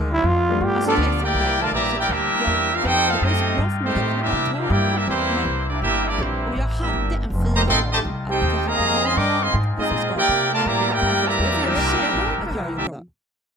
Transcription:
Already playing: D2 D3 A3 C4 F4
0.13 E4
0.24 F2 F4
0.49 G3 A3 B3 D4 F4
0.61 G2 G3 B3 G4
0.85 F3 B3 D4 F4 G4 A4 D5
0.97 D2
1.22 A#3 E4 G4 A#4 D5 G5
1.34 C2 D3 A#3 C4 E4
1.60 A3 F4 A#4 D5 A5
1.72 A#1 E3 G3 A#3 G4 D5 E5 A#5
1.96 A#3 E4 G4 A#4 D5 G5
2.09 D2 G3 A#3 D4 E4 G4 A#4 E5
2.34 muted upright bass stroke
2.47 E2
2.73 D4 F4 G4 A#4 F5
2.85 F2 D#3 A3 C4 D#4 F4 G4 A4 C5 G5
3.10 A3 C4 D#4 F4 A4 C5 F5
3.21 F#2 A3 C4 D#4 G4 A4 D#5
3.58 G2
3.84 D#3 A3 C4 D#4 G4 C5
3.96 A2
4.20 G3 A#3 D4 E4 G4 A#4 E5
4.33 C3 D3 A#3 C4 E4
4.54 E5
4.58 D4 F4 G4 A#4 F5
4.70 G2 A#3 E4 G4 A#4 D5 G5
4.96 G3 A#3 D4 E4 G4 A#4 E5
5.07 E2 E3 G3 A#3 C4 E4 G4 C5
5.45 C2
5.69 G3 A#3 D4 E4 G4 D5
5.82 G1 G3 A#3 D4 E4 G4 A#4 E5
6.07 G3 A#3 D4 E4 G4 D5
6.18 A#1 E3 G3 A#3 C4 E4 G4 C5
6.56 A1
6.80 G3 A#3 D4 E4 G4 A#4 E5
6.93 G1
7.30 F1 D#3 G3 A3 F4
7.56 A#3 G4 C5 D#5 A#5
7.68 A1 D#3 A3 C4 A4 D#5 G5 C6
7.92 C3 D#3 A3 G4 C5 D#5 A5
8.05 C2
8.29 C4 D#4 G4 A4 C5 G5
8.42 D#2
8.67 C3 D#3 A#3 G#4 D#5 F5 A#5
8.79 F2 C4 G#4
9.04 D#3 G#3 C4 G#4 D#5 F5 C6
9.17 G2 D4 A#4 D#5 G5 D6
9.42 D#3 G#3 C4 G#4 D#5 F5 C6
9.54 G#2
9.78 G#3 C4 D#4 F4 G#4 D#5, muted upright bass stroke
9.91 A#2
10.15 A#3 E4 G4 A#4 D5 G5, muted upright bass stroke
10.28 C3 D3 C4 E4 A#4
10.52 A3 F4 A#4 D5 A5
10.65 A2 E3 G3 A#3 G4 D5 E5 A#5
10.90 A#3 E4 G4 A#4 D5 G5
11.02 G2
11.27 E3 G3 A#3 G4 D5 E5 A#5
11.39 E2
11.63 G3 A#3 D4 E4 G4 A#4 E5
11.76 C2
12.01 muted upright bass stroke
12.13 A#1
12.26 G1
12.38 E1
12.51 C2
12.75 G3 A#3 D4 E4 G4 A#4 E5

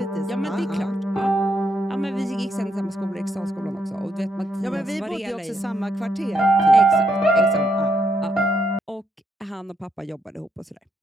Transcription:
Already playing: G3 A4
1.16 G4
5.45 G3
6.35 F5 G5
6.59 G5
6.78 F5
6.92 E5
7.08 D5
7.22 F5
7.37 E5
7.54 D5
8.36 F5

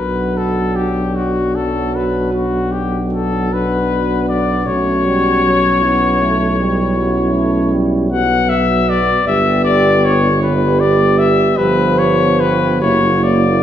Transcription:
Already playing: B1 F#3 D4 F#4 B4
0.37 A4
0.76 G4
1.16 F#4
1.55 A4
1.96 B4
2.33 D4 F#4
2.72 G4
3.13 A4
3.52 B3 D4 B4
4.29 D5
4.66 B1 A3 C#4 F#4 C#5
5.06 G3
5.44 F#3
5.82 B3 E4
6.21 A3
6.59 G3
6.95 F#3 C#4
7.35 A3
7.72 G3
8.10 F#3 B3 F#4 F#5
8.49 E5
8.89 D5
9.25 G1 G3 B3 G4 E5
9.65 D5
10.05 C#5
10.42 G3 B3 G4 B4
10.80 D5
11.18 E5
11.57 G1 F3 B3 G4 B4
11.99 C#5
12.40 B4
12.81 F#1 F#3 A#3 E4 C#5
13.23 D5

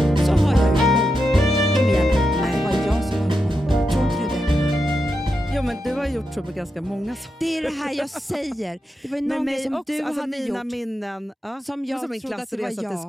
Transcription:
Already playing: D2 D3 F3 D4 G4 A#4 F5
0.00 A#3 D4
0.16 F3 A#3 D4, cross-stick, snare
0.35 G2, kick, snare
0.53 C2 C3 G3 A#3 C4 G4 A#4, kick, snare
0.57 D#4
0.74 C2 G3 A#3 D#4 A#4, cross-stick, snare
0.95 snare
1.14 kick, snare
1.18 C5
1.34 G2 G3 A#3 D#4, kick, cross-stick, snare
1.38 D5
1.53 snare
1.73 C5, snare
1.92 C2 G3 A#3 D#4, kick, snare
2.12 C2 C3 G3 A#3 D#4, kick, cross-stick, snare
2.16 A#4
2.31 C2, snare
2.37 G4
2.51 G3 A#3 D#4, snare
2.71 G3 A#3 D#4, kick, cross-stick, snare
2.90 G2, kick, snare
3.10 G3 A#3 D#4, snare
3.30 G3 A#3 D#4, cross-stick, snare
3.49 D2, kick, snare
3.66 G1 G2 F3 D4 G4, kick, snare
3.71 A#3 D4 A#4 F5
3.88 G1 F3 A#3 D4, cross-stick, snare
3.94 A#4
4.09 snare
4.28 F3 A#3 D4, kick, snare
4.32 D5
4.47 D2 D3 F3 A#3 D4, kick, cross-stick, snare
4.67 snare
4.73 F5
4.87 snare
5.06 G1, kick, snare
5.12 G5
5.26 G1 G2 F3 A#3 D4, kick, cross-stick, snare
5.33 F5
5.46 G1, snare
5.52 G5
5.65 F3 A#3 D4, snare
5.85 F3 A#3 D4, kick, cross-stick, snare
6.05 D2 D3, kick, snare
6.24 D4 G4 A#4 F5, snare
6.44 F3 A#3 D4, cross-stick, snare
6.64 G2, kick, snare
6.83 C2 C3 A#3 C4 D#4 G4 A#4, kick, snare
6.87 G4 D#5
7.03 C2 A#3 D#4 G4, cross-stick, snare
7.08 A#4
7.23 snare
7.42 A#3 D#4 G4 C5, kick, snare
7.63 G2 A#3 D#4 G4, kick, cross-stick, snare
7.82 A#4, snare
8.01 A4, snare
8.21 C2 G4, kick, snare
8.41 C2 C3 A#3 D#4 G4, kick, cross-stick, snare
8.61 C2, snare
8.81 A#3 D#4 G4, snare
9.00 A#3 D#4 G4, kick, cross-stick, snare
9.19 G2, kick, snare
9.38 C4 G4 A#4 D#5, snare
9.58 A#3 D#4 G4, cross-stick, snare
9.78 C2, kick, snare

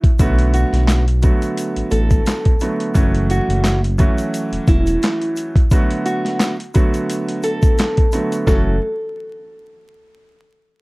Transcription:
0.04 kick, closed hi-hat
0.19 B1 D3 F#3 A3 B3 F#4, kick, closed hi-hat, shaker
0.38 closed hi-hat
0.54 F#4, closed hi-hat, shaker
0.73 B1, snare, closed hi-hat
0.88 snare, clap, closed hi-hat, shaker
1.08 closed hi-hat
1.22 D3 F#3 A3 B3 F#4, kick, closed hi-hat, shaker
1.42 closed hi-hat, shaker
1.57 closed hi-hat, shaker
1.76 A1, closed hi-hat
1.91 A1 A4, closed hi-hat, shaker
2.10 kick, closed hi-hat, shaker
2.26 snare, clap, closed hi-hat, shaker
2.45 kick, closed hi-hat
2.60 D3 F#3 A3 B3 F#4, closed hi-hat, shaker
2.80 closed hi-hat
2.94 F#1 E3 F#3 A3 C#4 F#4, kick, closed hi-hat, shaker
3.15 closed hi-hat
3.30 F#4, closed hi-hat, shaker
3.49 F#1, closed hi-hat
3.64 snare, clap, closed hi-hat, shaker
3.84 closed hi-hat
3.98 E3 F#3 A3 C#4 F#4, kick, closed hi-hat, shaker
4.18 closed hi-hat, shaker
4.34 closed hi-hat, shaker
4.52 E1, closed hi-hat
4.67 E1 E4, kick, closed hi-hat, shaker
4.87 closed hi-hat, shaker
5.02 snare, clap, closed hi-hat, shaker
5.21 closed hi-hat
5.36 closed hi-hat, shaker
5.56 kick, closed hi-hat
5.71 D3 F#3 A3 B3 F#4, kick, closed hi-hat, shaker
5.90 closed hi-hat
6.06 F#4, closed hi-hat, shaker
6.25 snare, closed hi-hat
6.40 snare, clap, closed hi-hat, shaker
6.60 closed hi-hat
6.74 D3 F#3 A3 B3 F#4, kick, closed hi-hat, shaker
6.94 closed hi-hat, shaker
7.10 closed hi-hat, shaker
7.28 closed hi-hat
7.43 A4, closed hi-hat, shaker
7.62 kick, closed hi-hat, shaker
7.78 snare, clap, closed hi-hat, shaker
7.97 kick, closed hi-hat
8.12 D3 F#3 A3 B3 F#4, closed hi-hat, shaker
8.32 closed hi-hat, shaker
8.47 F#1 E3 F#3 A3 C#4 F#4 A4, kick, snare, shaker

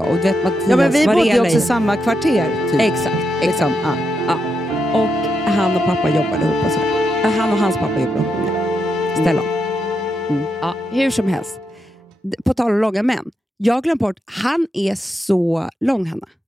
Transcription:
Already playing: F2 F3 G4 A4 F5
0.00 F4
0.15 G4
0.30 F4
0.43 G4
0.57 F4
0.70 G4
0.84 A3
0.99 G3
1.12 A3
1.26 G4
1.40 A3
1.53 F2 F3 G4 A4
1.79 C3
2.08 G4
2.34 C3
2.60 F4
2.87 C3
3.13 F2
3.39 A3
3.65 G4
3.91 C3
4.17 F4
4.43 C3
4.70 D2 F4 E5
4.96 A2
5.24 A4
5.52 A2
5.80 F4
6.07 A2
6.35 D2 A3 F4 A4
6.64 A2
6.93 A4
7.24 A2
7.56 F4
7.87 A2
8.18 F2 G3 F4 A4
8.26 F3
8.33 G3
8.40 F4
8.47 A4
8.54 F5

